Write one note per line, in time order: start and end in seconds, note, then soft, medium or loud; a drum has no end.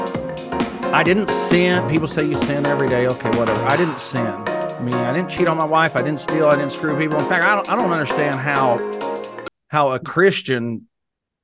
0.00 1.72 A#3 medium
0.00 3.75 C4 medium
0.00 1.70 F4 medium
0.00 1.72 F#4 medium
0.06 open hi-hat medium
0.14 0.26 G#1 loud
0.14 0.31 C5 medium
0.14 kick loud
0.14 closed hi-hat medium
0.29 0.36 G#1 medium
0.29 cross-stick soft
0.37 open hi-hat loud
0.52 0.58 D#2 loud
0.52 0.64 F#3 medium
0.52 0.64 C4 medium
0.52 0.64 F4 medium
0.52 0.64 A#4 medium
0.52 closed hi-hat medium
0.60 kick loud
0.60 snare loud
0.83 1.00 F#3 medium
0.83 1.00 C4 medium
0.83 1.00 F4 medium
0.83 1.00 C5 medium
0.83 open hi-hat loud
0.98 closed hi-hat medium
1.05 kick loud
1.05 closed hi-hat medium
1.28 1.45 F#3 loud
1.28 1.45 C4 medium
1.28 1.45 F4 medium
1.28 1.40 G#4 medium
1.28 1.45 A#4 loud
1.28 open hi-hat loud
1.43 open hi-hat medium
1.51 1.67 G#4 medium
1.51 kick loud
1.51 snare loud
1.66 closed hi-hat medium
1.73 1.93 A#2 medium
1.73 1.85 G#3 medium
1.73 3.76 C#4 medium
1.73 1.85 C#4 medium
1.73 3.76 F4 medium
1.73 3.76 G#4 medium
1.73 1.85 A#4 medium
1.73 open hi-hat loud
1.88 closed hi-hat soft
1.96 2.08 A#1 loud
1.96 kick loud
1.96 closed hi-hat medium
2.11 2.17 A#1 medium
2.11 cross-stick soft
2.19 2.29 F4 medium
2.19 open hi-hat loud
2.34 2.40 F2 loud
2.34 2.40 G#3 medium
2.34 2.40 C#4 medium
2.34 2.39 F4 medium
2.34 2.40 A#4 medium
2.34 closed hi-hat medium
2.42 kick loud
2.42 snare loud
2.65 2.86 G#3 medium
2.65 2.86 C#4 medium
2.65 2.86 A#4 medium
2.65 cross-stick medium
2.65 open hi-hat loud
2.79 cross-stick soft
2.79 closed hi-hat medium
2.87 2.99 G#3 medium
2.87 2.99 C#4 medium
2.87 2.99 A#4 medium
2.87 kick loud
2.87 closed hi-hat medium
3.10 open hi-hat loud
3.25 3.36 G#3 medium
3.25 3.36 C#4 medium
3.25 3.36 A#4 medium
3.33 kick loud
3.33 snare loud
3.47 3.54 C#2 medium
3.47 3.54 G#3 medium
3.47 3.54 C#4 medium
3.47 3.54 A#4 medium
3.47 clap medium
3.47 closed hi-hat medium
3.55 3.75 A#2 loud
3.55 3.67 G#3 medium
3.55 3.67 C#4 medium
3.55 3.67 A#4 medium
3.55 open hi-hat loud
3.70 clap medium
3.70 open hi-hat medium
3.78 5.36 D#3 medium
3.78 5.36 C#4 medium
3.78 9.48 F4 medium
3.78 5.36 F#4 medium
3.78 5.36 A#4 loud
3.78 closed hi-hat medium
4.01 open hi-hat loud
4.16 4.27 F#3 medium
4.16 4.27 D#4 medium
4.16 4.27 F4 medium
4.16 4.27 C#5 medium
4.16 closed hi-hat medium
4.46 4.63 F#3 medium
4.46 4.63 D#4 medium
4.46 4.63 F4 medium
4.46 4.63 D#5 medium
4.46 cross-stick medium
4.46 open hi-hat loud
4.61 closed hi-hat medium
4.69 closed hi-hat medium
4.92 5.09 F#3 medium
4.92 5.09 D#4 medium
4.92 5.09 F4 medium
4.92 5.09 C#5 medium
4.92 open hi-hat medium
5.30 closed hi-hat soft
5.37 7.17 C#3 medium
5.37 5.49 F3 medium
5.37 5.49 C#4 medium
5.37 8.98 D#4 medium
5.37 7.18 G#4 medium
5.37 5.49 C5 medium
5.37 9.48 C5 medium
5.37 open hi-hat loud
5.52 closed hi-hat soft
5.60 closed hi-hat medium
5.75 cross-stick soft
5.83 open hi-hat loud
5.98 6.04 F3 medium
5.98 6.04 C#4 medium
5.98 6.04 C5 medium
5.98 closed hi-hat medium
6.28 6.49 F3 medium
6.28 6.49 C#4 medium
6.28 6.49 C5 medium
6.28 cross-stick medium
6.28 open hi-hat loud
6.43 closed hi-hat medium
6.51 6.63 F3 medium
6.51 6.63 C#4 medium
6.51 6.62 C5 medium
6.51 closed hi-hat medium
6.74 open hi-hat medium
6.89 7.00 F3 medium
6.89 7.00 C#4 medium
6.89 7.00 C5 medium
7.11 7.18 F3 medium
7.11 7.18 C#4 medium
7.11 7.18 C5 medium
7.11 closed hi-hat soft
7.19 7.31 G#3 medium
7.19 8.99 G#3 medium
7.19 7.31 C4 medium
7.19 7.31 F4 medium
7.19 7.31 F#4 medium
7.19 8.99 F#4 medium
7.19 7.31 A#4 medium
7.19 8.99 A#4 medium
7.19 open hi-hat loud
7.34 open hi-hat medium
7.42 7.58 C5 medium
7.42 closed hi-hat medium
7.42 shaker soft
7.65 open hi-hat medium
7.65 shaker medium
7.79 7.91 G#3 medium
7.79 7.91 C4 medium
7.79 7.91 F4 medium
7.79 7.91 F#4 medium
7.79 7.91 A#4 medium
7.79 closed hi-hat medium
7.79 shaker medium
7.88 shaker soft
8.10 8.27 G#3 medium
8.10 8.27 C4 medium
8.10 8.27 F4 medium
8.10 8.27 F#4 medium
8.10 8.27 C5 medium
8.10 cross-stick medium
8.10 open hi-hat loud
8.10 shaker loud
8.25 closed hi-hat medium
8.25 shaker medium
8.33 closed hi-hat medium
8.33 shaker soft
8.55 8.72 G#3 medium
8.55 8.72 C4 medium
8.55 8.72 F4 medium
8.55 8.72 F#4 medium
8.55 8.67 G#4 medium
8.55 8.72 A#4 loud
8.55 open hi-hat medium
8.55 shaker medium
8.71 shaker soft
8.78 8.95 G#4 medium
8.78 shaker soft
8.93 closed hi-hat soft
9.01 9.48 A#2 medium
9.01 9.13 G#3 medium
9.01 9.48 C#4 medium
9.01 9.13 C#4 medium
9.01 9.48 G#4 medium
9.01 9.13 A#4 medium
9.01 open hi-hat medium
9.01 shaker loud
9.16 closed hi-hat soft
9.16 shaker soft
9.23 closed hi-hat medium
9.23 shaker soft
9.38 cross-stick soft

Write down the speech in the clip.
I didn't sin. People say you sin every day. Okay, whatever. I didn't sin, meaning I didn't cheat on my wife. I didn't steal. I didn't screw people. In fact, I don't. I don't understand how how a Christian